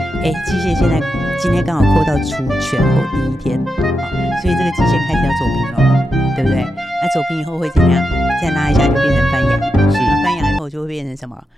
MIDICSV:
0, 0, Header, 1, 4, 480
1, 0, Start_track
1, 0, Key_signature, -4, "minor"
1, 0, Tempo, 330943
1, 1173, Time_signature, 3, 2, 24, 8
1, 15354, End_track
2, 0, Start_track
2, 0, Title_t, "Bandoneon"
2, 0, Program_c, 0, 23
2, 0, Note_on_c, 0, 77, 62
2, 428, Note_off_c, 0, 77, 0
2, 495, Note_on_c, 0, 80, 69
2, 720, Note_off_c, 0, 80, 0
2, 726, Note_on_c, 0, 79, 82
2, 1159, Note_off_c, 0, 79, 0
2, 1204, Note_on_c, 0, 77, 75
2, 1306, Note_off_c, 0, 77, 0
2, 1458, Note_on_c, 0, 73, 79
2, 2338, Note_off_c, 0, 73, 0
2, 2647, Note_on_c, 0, 81, 94
2, 3078, Note_off_c, 0, 81, 0
2, 3123, Note_on_c, 0, 79, 80
2, 3225, Note_off_c, 0, 79, 0
2, 3365, Note_on_c, 0, 76, 75
2, 3466, Note_off_c, 0, 76, 0
2, 3622, Note_on_c, 0, 74, 87
2, 4089, Note_off_c, 0, 74, 0
2, 4092, Note_on_c, 0, 72, 73
2, 4742, Note_off_c, 0, 72, 0
2, 5311, Note_on_c, 0, 72, 67
2, 5531, Note_off_c, 0, 72, 0
2, 5556, Note_on_c, 0, 75, 76
2, 5651, Note_off_c, 0, 75, 0
2, 5772, Note_on_c, 0, 77, 77
2, 6252, Note_off_c, 0, 77, 0
2, 6258, Note_on_c, 0, 80, 80
2, 6358, Note_off_c, 0, 80, 0
2, 6489, Note_on_c, 0, 80, 83
2, 6831, Note_off_c, 0, 80, 0
2, 6852, Note_on_c, 0, 84, 72
2, 6948, Note_off_c, 0, 84, 0
2, 6969, Note_on_c, 0, 82, 96
2, 7447, Note_on_c, 0, 80, 81
2, 7450, Note_off_c, 0, 82, 0
2, 7658, Note_off_c, 0, 80, 0
2, 7678, Note_on_c, 0, 82, 86
2, 8161, Note_off_c, 0, 82, 0
2, 8164, Note_on_c, 0, 73, 73
2, 8266, Note_off_c, 0, 73, 0
2, 8381, Note_on_c, 0, 75, 83
2, 8603, Note_off_c, 0, 75, 0
2, 8617, Note_on_c, 0, 77, 70
2, 8725, Note_off_c, 0, 77, 0
2, 8878, Note_on_c, 0, 79, 78
2, 9237, Note_off_c, 0, 79, 0
2, 9243, Note_on_c, 0, 77, 70
2, 9291, Note_off_c, 0, 77, 0
2, 9362, Note_on_c, 0, 79, 83
2, 9463, Note_off_c, 0, 79, 0
2, 9591, Note_on_c, 0, 76, 67
2, 9695, Note_off_c, 0, 76, 0
2, 9823, Note_on_c, 0, 77, 80
2, 10731, Note_off_c, 0, 77, 0
2, 11070, Note_on_c, 0, 72, 61
2, 11169, Note_off_c, 0, 72, 0
2, 11299, Note_on_c, 0, 75, 89
2, 11400, Note_off_c, 0, 75, 0
2, 11540, Note_on_c, 0, 77, 84
2, 12020, Note_off_c, 0, 77, 0
2, 12029, Note_on_c, 0, 80, 80
2, 12235, Note_off_c, 0, 80, 0
2, 12285, Note_on_c, 0, 79, 88
2, 12705, Note_off_c, 0, 79, 0
2, 12743, Note_on_c, 0, 77, 104
2, 12843, Note_off_c, 0, 77, 0
2, 12980, Note_on_c, 0, 73, 95
2, 13852, Note_off_c, 0, 73, 0
2, 13947, Note_on_c, 0, 77, 85
2, 14042, Note_off_c, 0, 77, 0
2, 14183, Note_on_c, 0, 79, 93
2, 14278, Note_off_c, 0, 79, 0
2, 14421, Note_on_c, 0, 81, 95
2, 14886, Note_off_c, 0, 81, 0
2, 14886, Note_on_c, 0, 83, 99
2, 14985, Note_off_c, 0, 83, 0
2, 15127, Note_on_c, 0, 81, 97
2, 15354, Note_off_c, 0, 81, 0
2, 15354, End_track
3, 0, Start_track
3, 0, Title_t, "Grand piano"
3, 0, Program_c, 1, 0
3, 178, Note_on_c, 1, 48, 43
3, 187, Note_on_c, 1, 36, 47
3, 187, Note_on_c, 1, 53, 35
3, 188, Note_on_c, 1, 56, 37
3, 192, Note_on_c, 1, 65, 46
3, 399, Note_off_c, 1, 48, 0
3, 400, Note_off_c, 1, 36, 0
3, 401, Note_off_c, 1, 53, 0
3, 401, Note_off_c, 1, 56, 0
3, 404, Note_off_c, 1, 65, 0
3, 672, Note_on_c, 1, 48, 41
3, 676, Note_on_c, 1, 53, 51
3, 684, Note_on_c, 1, 65, 45
3, 685, Note_on_c, 1, 41, 45
3, 686, Note_on_c, 1, 56, 41
3, 884, Note_off_c, 1, 48, 0
3, 890, Note_off_c, 1, 53, 0
3, 890, Note_off_c, 1, 65, 0
3, 891, Note_off_c, 1, 41, 0
3, 891, Note_off_c, 1, 56, 0
3, 979, Note_on_c, 1, 31, 41
3, 1036, Note_on_c, 1, 32, 52
3, 1046, Note_off_c, 1, 31, 0
3, 1104, Note_on_c, 1, 33, 65
3, 1105, Note_off_c, 1, 32, 0
3, 1148, Note_on_c, 1, 49, 69
3, 1156, Note_on_c, 1, 58, 58
3, 1160, Note_on_c, 1, 34, 80
3, 1160, Note_on_c, 1, 60, 60
3, 1161, Note_on_c, 1, 46, 79
3, 1168, Note_on_c, 1, 65, 67
3, 1169, Note_off_c, 1, 33, 0
3, 1364, Note_off_c, 1, 49, 0
3, 1368, Note_off_c, 1, 58, 0
3, 1369, Note_off_c, 1, 60, 0
3, 1370, Note_off_c, 1, 34, 0
3, 1370, Note_off_c, 1, 46, 0
3, 1373, Note_off_c, 1, 65, 0
3, 1646, Note_on_c, 1, 49, 44
3, 1646, Note_on_c, 1, 58, 40
3, 1651, Note_on_c, 1, 65, 49
3, 1652, Note_on_c, 1, 29, 47
3, 1653, Note_on_c, 1, 41, 49
3, 1657, Note_on_c, 1, 60, 36
3, 1852, Note_off_c, 1, 58, 0
3, 1853, Note_off_c, 1, 49, 0
3, 1855, Note_off_c, 1, 29, 0
3, 1855, Note_off_c, 1, 65, 0
3, 1856, Note_off_c, 1, 41, 0
3, 1858, Note_off_c, 1, 60, 0
3, 2137, Note_on_c, 1, 49, 42
3, 2138, Note_on_c, 1, 58, 38
3, 2139, Note_on_c, 1, 46, 53
3, 2140, Note_on_c, 1, 34, 50
3, 2149, Note_on_c, 1, 60, 39
3, 2149, Note_on_c, 1, 65, 46
3, 2337, Note_off_c, 1, 49, 0
3, 2338, Note_off_c, 1, 46, 0
3, 2338, Note_off_c, 1, 58, 0
3, 2339, Note_off_c, 1, 34, 0
3, 2343, Note_off_c, 1, 60, 0
3, 2343, Note_off_c, 1, 65, 0
3, 2600, Note_on_c, 1, 50, 72
3, 2602, Note_on_c, 1, 31, 79
3, 2603, Note_on_c, 1, 55, 63
3, 2606, Note_on_c, 1, 43, 90
3, 2607, Note_on_c, 1, 67, 74
3, 2608, Note_on_c, 1, 59, 66
3, 2809, Note_off_c, 1, 50, 0
3, 2810, Note_off_c, 1, 31, 0
3, 2810, Note_off_c, 1, 55, 0
3, 2812, Note_off_c, 1, 43, 0
3, 2812, Note_off_c, 1, 67, 0
3, 2813, Note_off_c, 1, 59, 0
3, 3082, Note_on_c, 1, 50, 52
3, 3087, Note_on_c, 1, 38, 53
3, 3087, Note_on_c, 1, 55, 39
3, 3088, Note_on_c, 1, 67, 45
3, 3095, Note_on_c, 1, 59, 41
3, 3291, Note_off_c, 1, 50, 0
3, 3292, Note_off_c, 1, 38, 0
3, 3292, Note_off_c, 1, 55, 0
3, 3293, Note_off_c, 1, 67, 0
3, 3296, Note_off_c, 1, 59, 0
3, 3562, Note_on_c, 1, 50, 47
3, 3569, Note_on_c, 1, 43, 47
3, 3569, Note_on_c, 1, 55, 41
3, 3570, Note_on_c, 1, 31, 51
3, 3571, Note_on_c, 1, 59, 43
3, 3571, Note_on_c, 1, 67, 52
3, 3768, Note_off_c, 1, 50, 0
3, 3772, Note_off_c, 1, 31, 0
3, 3772, Note_off_c, 1, 43, 0
3, 3772, Note_off_c, 1, 55, 0
3, 3773, Note_off_c, 1, 59, 0
3, 3773, Note_off_c, 1, 67, 0
3, 4030, Note_on_c, 1, 55, 66
3, 4032, Note_on_c, 1, 36, 88
3, 4034, Note_on_c, 1, 52, 68
3, 4035, Note_on_c, 1, 67, 72
3, 4037, Note_on_c, 1, 60, 63
3, 4040, Note_on_c, 1, 48, 82
3, 4241, Note_off_c, 1, 55, 0
3, 4242, Note_off_c, 1, 36, 0
3, 4243, Note_off_c, 1, 52, 0
3, 4243, Note_off_c, 1, 67, 0
3, 4245, Note_off_c, 1, 60, 0
3, 4246, Note_off_c, 1, 48, 0
3, 4533, Note_on_c, 1, 52, 38
3, 4534, Note_on_c, 1, 55, 38
3, 4538, Note_on_c, 1, 60, 37
3, 4539, Note_on_c, 1, 31, 48
3, 4542, Note_on_c, 1, 43, 47
3, 4544, Note_on_c, 1, 67, 45
3, 4733, Note_off_c, 1, 52, 0
3, 4734, Note_off_c, 1, 55, 0
3, 4736, Note_off_c, 1, 31, 0
3, 4736, Note_off_c, 1, 60, 0
3, 4738, Note_off_c, 1, 43, 0
3, 4739, Note_off_c, 1, 67, 0
3, 5000, Note_on_c, 1, 60, 38
3, 5004, Note_on_c, 1, 52, 39
3, 5006, Note_on_c, 1, 48, 46
3, 5006, Note_on_c, 1, 55, 38
3, 5007, Note_on_c, 1, 36, 48
3, 5008, Note_on_c, 1, 67, 49
3, 5209, Note_off_c, 1, 60, 0
3, 5211, Note_off_c, 1, 52, 0
3, 5212, Note_off_c, 1, 48, 0
3, 5213, Note_off_c, 1, 36, 0
3, 5213, Note_off_c, 1, 55, 0
3, 5213, Note_off_c, 1, 67, 0
3, 5479, Note_on_c, 1, 41, 74
3, 5479, Note_on_c, 1, 53, 84
3, 5484, Note_on_c, 1, 48, 67
3, 5488, Note_on_c, 1, 65, 78
3, 5489, Note_on_c, 1, 56, 60
3, 5691, Note_off_c, 1, 41, 0
3, 5694, Note_off_c, 1, 48, 0
3, 5696, Note_off_c, 1, 56, 0
3, 5696, Note_off_c, 1, 65, 0
3, 5697, Note_off_c, 1, 53, 0
3, 5972, Note_on_c, 1, 36, 53
3, 5972, Note_on_c, 1, 48, 48
3, 5972, Note_on_c, 1, 53, 35
3, 5973, Note_on_c, 1, 56, 38
3, 5980, Note_on_c, 1, 65, 44
3, 6178, Note_off_c, 1, 36, 0
3, 6179, Note_off_c, 1, 53, 0
3, 6179, Note_off_c, 1, 56, 0
3, 6182, Note_off_c, 1, 48, 0
3, 6182, Note_off_c, 1, 65, 0
3, 6449, Note_on_c, 1, 48, 43
3, 6454, Note_on_c, 1, 41, 50
3, 6454, Note_on_c, 1, 56, 35
3, 6457, Note_on_c, 1, 53, 51
3, 6458, Note_on_c, 1, 65, 48
3, 6659, Note_off_c, 1, 48, 0
3, 6661, Note_off_c, 1, 41, 0
3, 6661, Note_off_c, 1, 56, 0
3, 6663, Note_off_c, 1, 65, 0
3, 6664, Note_off_c, 1, 53, 0
3, 6928, Note_on_c, 1, 34, 84
3, 6933, Note_on_c, 1, 49, 69
3, 6933, Note_on_c, 1, 65, 68
3, 6934, Note_on_c, 1, 46, 80
3, 6934, Note_on_c, 1, 53, 65
3, 6939, Note_on_c, 1, 58, 63
3, 7137, Note_off_c, 1, 34, 0
3, 7140, Note_off_c, 1, 46, 0
3, 7140, Note_off_c, 1, 49, 0
3, 7140, Note_off_c, 1, 53, 0
3, 7140, Note_off_c, 1, 65, 0
3, 7143, Note_off_c, 1, 58, 0
3, 7432, Note_on_c, 1, 49, 38
3, 7432, Note_on_c, 1, 53, 39
3, 7436, Note_on_c, 1, 41, 52
3, 7442, Note_on_c, 1, 29, 47
3, 7443, Note_on_c, 1, 58, 39
3, 7445, Note_on_c, 1, 65, 49
3, 7629, Note_off_c, 1, 49, 0
3, 7629, Note_off_c, 1, 53, 0
3, 7630, Note_off_c, 1, 41, 0
3, 7633, Note_off_c, 1, 29, 0
3, 7634, Note_off_c, 1, 58, 0
3, 7635, Note_off_c, 1, 65, 0
3, 7899, Note_on_c, 1, 34, 46
3, 7900, Note_on_c, 1, 49, 48
3, 7903, Note_on_c, 1, 53, 40
3, 7903, Note_on_c, 1, 58, 40
3, 7905, Note_on_c, 1, 46, 46
3, 7909, Note_on_c, 1, 65, 49
3, 8100, Note_off_c, 1, 34, 0
3, 8101, Note_off_c, 1, 49, 0
3, 8102, Note_off_c, 1, 53, 0
3, 8102, Note_off_c, 1, 58, 0
3, 8103, Note_off_c, 1, 46, 0
3, 8105, Note_off_c, 1, 65, 0
3, 8375, Note_on_c, 1, 48, 78
3, 8379, Note_on_c, 1, 55, 69
3, 8380, Note_on_c, 1, 53, 64
3, 8380, Note_on_c, 1, 65, 75
3, 8381, Note_on_c, 1, 36, 90
3, 8580, Note_off_c, 1, 53, 0
3, 8580, Note_off_c, 1, 55, 0
3, 8580, Note_off_c, 1, 65, 0
3, 8581, Note_off_c, 1, 36, 0
3, 8583, Note_off_c, 1, 48, 0
3, 8867, Note_on_c, 1, 48, 48
3, 8867, Note_on_c, 1, 55, 39
3, 8873, Note_on_c, 1, 52, 41
3, 8875, Note_on_c, 1, 36, 53
3, 8886, Note_on_c, 1, 64, 48
3, 9063, Note_off_c, 1, 55, 0
3, 9066, Note_off_c, 1, 48, 0
3, 9067, Note_off_c, 1, 36, 0
3, 9067, Note_off_c, 1, 52, 0
3, 9073, Note_off_c, 1, 64, 0
3, 9327, Note_on_c, 1, 48, 45
3, 9328, Note_on_c, 1, 55, 41
3, 9331, Note_on_c, 1, 31, 55
3, 9336, Note_on_c, 1, 64, 45
3, 9337, Note_on_c, 1, 52, 42
3, 9338, Note_on_c, 1, 43, 53
3, 9532, Note_off_c, 1, 48, 0
3, 9533, Note_off_c, 1, 55, 0
3, 9534, Note_off_c, 1, 31, 0
3, 9537, Note_off_c, 1, 52, 0
3, 9537, Note_off_c, 1, 64, 0
3, 9538, Note_off_c, 1, 43, 0
3, 11261, Note_on_c, 1, 41, 101
3, 11261, Note_on_c, 1, 48, 83
3, 11265, Note_on_c, 1, 53, 91
3, 11268, Note_on_c, 1, 56, 73
3, 11275, Note_on_c, 1, 65, 94
3, 11466, Note_off_c, 1, 41, 0
3, 11466, Note_off_c, 1, 48, 0
3, 11469, Note_off_c, 1, 53, 0
3, 11470, Note_off_c, 1, 56, 0
3, 11474, Note_off_c, 1, 65, 0
3, 11761, Note_on_c, 1, 48, 55
3, 11762, Note_on_c, 1, 36, 59
3, 11958, Note_off_c, 1, 36, 0
3, 11958, Note_off_c, 1, 48, 0
3, 12229, Note_on_c, 1, 41, 60
3, 12229, Note_on_c, 1, 53, 59
3, 12431, Note_off_c, 1, 41, 0
3, 12431, Note_off_c, 1, 53, 0
3, 12546, Note_on_c, 1, 31, 47
3, 12598, Note_off_c, 1, 31, 0
3, 12612, Note_on_c, 1, 32, 66
3, 12652, Note_on_c, 1, 33, 75
3, 12661, Note_off_c, 1, 32, 0
3, 12688, Note_on_c, 1, 58, 79
3, 12689, Note_on_c, 1, 34, 101
3, 12690, Note_on_c, 1, 49, 91
3, 12692, Note_on_c, 1, 46, 98
3, 12695, Note_on_c, 1, 65, 85
3, 12700, Note_on_c, 1, 60, 73
3, 12711, Note_off_c, 1, 33, 0
3, 12900, Note_off_c, 1, 34, 0
3, 12900, Note_off_c, 1, 58, 0
3, 12901, Note_off_c, 1, 49, 0
3, 12902, Note_off_c, 1, 46, 0
3, 12903, Note_off_c, 1, 65, 0
3, 12906, Note_off_c, 1, 60, 0
3, 13168, Note_on_c, 1, 41, 52
3, 13173, Note_on_c, 1, 29, 61
3, 13376, Note_off_c, 1, 41, 0
3, 13378, Note_off_c, 1, 29, 0
3, 13660, Note_on_c, 1, 34, 66
3, 13660, Note_on_c, 1, 46, 59
3, 13858, Note_off_c, 1, 34, 0
3, 13858, Note_off_c, 1, 46, 0
3, 14120, Note_on_c, 1, 50, 78
3, 14122, Note_on_c, 1, 55, 81
3, 14123, Note_on_c, 1, 59, 82
3, 14124, Note_on_c, 1, 43, 99
3, 14125, Note_on_c, 1, 31, 96
3, 14132, Note_on_c, 1, 67, 90
3, 14325, Note_off_c, 1, 50, 0
3, 14326, Note_off_c, 1, 55, 0
3, 14327, Note_off_c, 1, 43, 0
3, 14327, Note_off_c, 1, 59, 0
3, 14328, Note_off_c, 1, 31, 0
3, 14331, Note_off_c, 1, 67, 0
3, 14605, Note_on_c, 1, 38, 56
3, 14605, Note_on_c, 1, 50, 64
3, 14807, Note_off_c, 1, 38, 0
3, 14807, Note_off_c, 1, 50, 0
3, 15082, Note_on_c, 1, 43, 59
3, 15085, Note_on_c, 1, 31, 65
3, 15285, Note_off_c, 1, 43, 0
3, 15286, Note_off_c, 1, 31, 0
3, 15354, End_track
4, 0, Start_track
4, 0, Title_t, "Upright bass"
4, 0, Program_c, 2, 32
4, 209, Note_on_c, 2, 36, 48
4, 411, Note_off_c, 2, 36, 0
4, 694, Note_on_c, 2, 41, 43
4, 895, Note_off_c, 2, 41, 0
4, 983, Note_on_c, 2, 31, 48
4, 1036, Note_off_c, 2, 31, 0
4, 1045, Note_on_c, 2, 32, 48
4, 1099, Note_off_c, 2, 32, 0
4, 1107, Note_on_c, 2, 33, 58
4, 1157, Note_off_c, 2, 33, 0
4, 1166, Note_on_c, 2, 34, 87
4, 1372, Note_off_c, 2, 34, 0
4, 1654, Note_on_c, 2, 29, 51
4, 1857, Note_off_c, 2, 29, 0
4, 2130, Note_on_c, 2, 34, 52
4, 2334, Note_off_c, 2, 34, 0
4, 2608, Note_on_c, 2, 31, 85
4, 2813, Note_off_c, 2, 31, 0
4, 3091, Note_on_c, 2, 38, 55
4, 3294, Note_off_c, 2, 38, 0
4, 3574, Note_on_c, 2, 31, 48
4, 3774, Note_off_c, 2, 31, 0
4, 4054, Note_on_c, 2, 36, 86
4, 4253, Note_off_c, 2, 36, 0
4, 4531, Note_on_c, 2, 31, 47
4, 4732, Note_off_c, 2, 31, 0
4, 5003, Note_on_c, 2, 36, 42
4, 5211, Note_off_c, 2, 36, 0
4, 5480, Note_on_c, 2, 41, 78
4, 5692, Note_off_c, 2, 41, 0
4, 5969, Note_on_c, 2, 36, 46
4, 6177, Note_off_c, 2, 36, 0
4, 6451, Note_on_c, 2, 41, 51
4, 6660, Note_off_c, 2, 41, 0
4, 6939, Note_on_c, 2, 34, 77
4, 7143, Note_off_c, 2, 34, 0
4, 7425, Note_on_c, 2, 29, 50
4, 7625, Note_off_c, 2, 29, 0
4, 7903, Note_on_c, 2, 34, 51
4, 8102, Note_off_c, 2, 34, 0
4, 8378, Note_on_c, 2, 36, 87
4, 8580, Note_off_c, 2, 36, 0
4, 8863, Note_on_c, 2, 36, 58
4, 9062, Note_off_c, 2, 36, 0
4, 9333, Note_on_c, 2, 31, 55
4, 9535, Note_off_c, 2, 31, 0
4, 11263, Note_on_c, 2, 41, 108
4, 11467, Note_off_c, 2, 41, 0
4, 11744, Note_on_c, 2, 36, 59
4, 11949, Note_off_c, 2, 36, 0
4, 12225, Note_on_c, 2, 41, 51
4, 12429, Note_off_c, 2, 41, 0
4, 12526, Note_on_c, 2, 31, 51
4, 12580, Note_off_c, 2, 31, 0
4, 12588, Note_on_c, 2, 32, 59
4, 12644, Note_off_c, 2, 32, 0
4, 12653, Note_on_c, 2, 33, 62
4, 12691, Note_off_c, 2, 33, 0
4, 12699, Note_on_c, 2, 34, 111
4, 12905, Note_off_c, 2, 34, 0
4, 13194, Note_on_c, 2, 29, 65
4, 13389, Note_off_c, 2, 29, 0
4, 13662, Note_on_c, 2, 34, 56
4, 13859, Note_off_c, 2, 34, 0
4, 14132, Note_on_c, 2, 31, 100
4, 14332, Note_off_c, 2, 31, 0
4, 14609, Note_on_c, 2, 38, 66
4, 14809, Note_off_c, 2, 38, 0
4, 15086, Note_on_c, 2, 31, 61
4, 15287, Note_off_c, 2, 31, 0
4, 15354, End_track
0, 0, End_of_file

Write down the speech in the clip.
哎，季线现在今天刚好扣到除权后第一天，好，所以这个季线开始要走平喽，对不对？那走平以后会怎样？再拉一下就变成翻阳，是啊，翻阳以后就会变成什么？